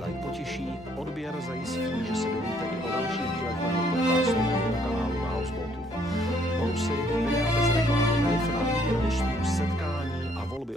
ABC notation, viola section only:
X:1
M:3/4
L:1/8
Q:1/4=154
K:F
V:1 name="Viola section"
F F F F [EG] [EG] | z2 A,2 C2 | E2 E2 C2 | D2 C2 D2 |
C4- C z | D2 C2 F2 | D2 D2 F2 | C2 D2 E2 |
C4- C z |]